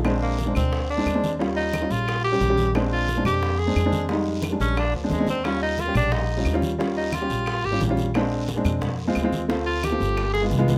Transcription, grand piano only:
X:1
M:4/4
L:1/16
Q:1/4=178
K:Bbmix
V:1 name="Grand piano"
[A,CD]4 z [A,CD]4 z2 [A,CD] z [A,CD]2 z | [G,_DF]4 z [G,DF]4 z2 [G,DG] z [G,DG]2 z | [A,CD]4 z [A,CD]4 z2 [A,CD] z [A,CD]2 z | [G,A,E]4 z [G,A,D]3 z3 [A,CD] z [A,CD]2 z |
[G,_DF]4 z [G,DG]4 z2 [G,DF] z [G,DF]2 z | [G,_DF]4 z [G,DG]4 z2 [G,DF] z [G,DF]2 z | [A,CD]4 z [A,CD]4 z2 [A,CF] z [A,CF]2 z | [=A,CF]4 z [A,CF]3 z3 [_A,=B,F] z [A,B,F]2 z |]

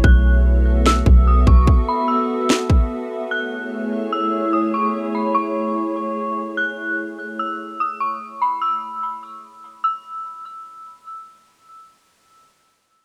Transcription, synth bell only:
X:1
M:4/4
L:1/8
Q:1/4=147
K:Alyd
V:1 name="Synth bell"
f'2 z2 e'2 d' c' | z b e'2 z4 | f'2 z2 e'2 d' c' | z b c'6 |
f'2 z2 e'2 d' c' | z b e'2 z4 | e'6 z2 | z8 |]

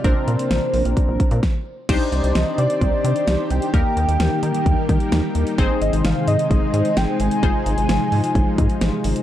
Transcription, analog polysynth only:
X:1
M:4/4
L:1/8
Q:1/4=130
K:Cm
V:1 name="Analog polysynth"
[CDB]6 z2 | [DEGc]8 | [B,EGB]8 | [CEAc]8 |
[EFAc]8 |]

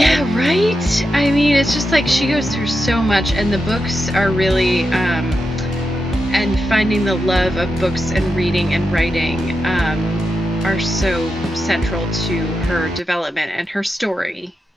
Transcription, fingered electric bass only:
X:1
M:4/4
L:1/8
Q:1/4=74
K:Em
V:1 name="Fingered electric bass" clef=bass
=F,,2 A,,,2 ^A,,, C,, D,,2 | E,,,3 B,,,2 E,,,2 C,,- | C,,2 E,,,2 G,,,2 E,,,2 | A,,,3 E,,2 A,,,2 =F,, |]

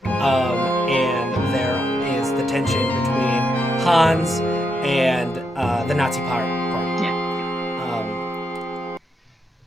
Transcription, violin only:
X:1
M:3/4
L:1/8
Q:1/4=122
K:Fm
V:1 name="Violin"
a g f2 b a | g3 f2 z | c' b a2 g2 | f4- f z |
f6- | f6 |]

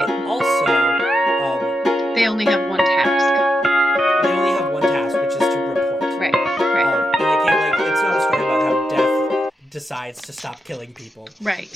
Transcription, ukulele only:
X:1
M:4/4
L:1/8
Q:"Swing" 1/4=101
K:Bbm
V:1 name="Ukulele"
[DFAB] [DFB] [DFAB] [DFB] [DFAB] [DFB] [DFAB] [DFB] | [K:Db] [DFAd] [DFd] [DFAd] [DFd] [DFAd] [DFd] [DFAd] [DFd] | [DFBd] [DFd] [DFBd] [DFd] [DFBd] [DFd] [DFBd] [DFd] | [E=GBc] [EGc] [EGBc] [EGc] [EGBc] [EGc] [EGBc] [EGc] |]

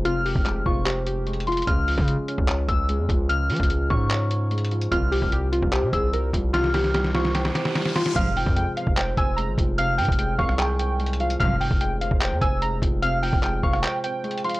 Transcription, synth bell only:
X:1
M:4/4
L:1/8
Q:1/4=148
K:Fm
V:1 name="Synth bell"
f'3 d' z3 c' | f'2 z3 =e' z2 | f'3 d'3 z2 | f'2 z3 =e' z2 |
f'3 d' z3 c' | f'2 z3 =e' z2 | f'3 d'3 z2 | f'2 z3 =e' z2 |
f'3 d' z3 c' |]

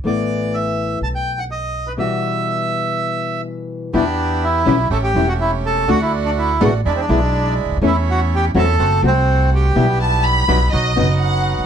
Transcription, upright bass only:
X:1
M:4/4
L:1/16
Q:1/4=124
K:Em
V:1 name="Upright bass" clef=bass
A,,,6- A,,,3/2 z/2 B,,,6- B,,,3/2 z/2 | z16 | E,,4- E,,3/2 z/2 B,,,3/2 z/2 A,,,3/2 z/2 E,,,4- E,,,3/2 z/2 | D,,4- D,,3/2 z/2 A,,,3/2 z/2 E,,3/2 z/2 B,,,4- B,,,/2 ^C,,/2 D,,/2 ^D,,/2 |
E,,4- E,,3/2 z/2 E,,3/2 z/2 F,,,3/2 z/2 C,,4- C,,3/2 z/2 | B,,,4- B,,,3/2 z/2 B,,,3/2 z/2 B,,,3/2 z/2 F,,,4- F,,,/2 ^C,,/2 D,,/2 z/2 |]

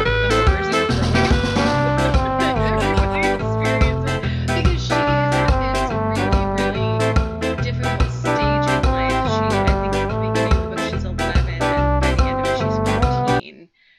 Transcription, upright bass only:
X:1
M:4/4
L:1/8
Q:"Swing" 1/4=143
K:Am
V:1 name="Upright bass" clef=bass
A,,,2 E,,2 E,,,2 G,,,2 | C,,2 G,,,2 G,,,2 G,,,2 | A,,,2 F,,,2 E,,,2 B,,,2 | C,,2 G,,,2 G,,,2 G,,,2 |
A,,,2 E,,2 E,,,2 B,,,2 | C,,2 A,,,2 G,,,2 G,,,2 | A,,,2 E,,2 E,,,2 B,,,2 | C,,2 G,,,2 G,,,2 C,, B,,, |]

